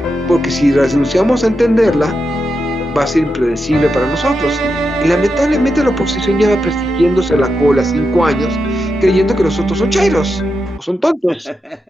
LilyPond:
<<
  \new Staff \with { instrumentName = "Marimba" } { \time 4/4 \key a \minor \tempo 4 = 67 f'16 e''16 c''16 f'16 e''16 e''16 f'16 a'16 e'16 e''16 b'16 e'16 b'16 e''16 e'16 b'16 | a'16 g''16 g''16 a'16 r16 e''16 a'16 e''16 a'16 r16 g''16 a'16 c''16 r16 a'16 r16 | g'16 g''16 g''16 g'16 r16 d''16 g'16 d''16 g'16 r16 g''16 g'16 b'16 r16 g'16 r16 | }
  \new Staff \with { instrumentName = "Upright piano" } { \time 4/4 \key a \minor << { c''4. r8 b'4 r4 | r1 | r1 | } \\ { f,16 c16 c'16 e'16 a'16 c''16 a'16 e'16 e,16 b,16 gis16 e'16 b'16 gis'16 b'16 e'16 | a,,4 e,4 <g e' a'>2 | b,,4 b,4 <g d' a'>2 | } >> }
  \new Staff \with { instrumentName = "Cello" } { \time 4/4 \key a \minor f'8 e'8 d'8 c'8 gis'4. r8 | d'2 c'2 | b4 a4 g2 | }
  \new Staff \with { instrumentName = "Sub bass" } { \clef bass \time 4/4 \key a \minor f,,2 e,,2 | a,,1 | b,,1 | }
>>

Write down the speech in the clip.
porque si renunciamos a entenderla, va a ser impredecible para nosotros. Y lamentablemente la oposición lleva persiguiéndose la cola cinco años, creyendo que los otros son chairos o son tontos.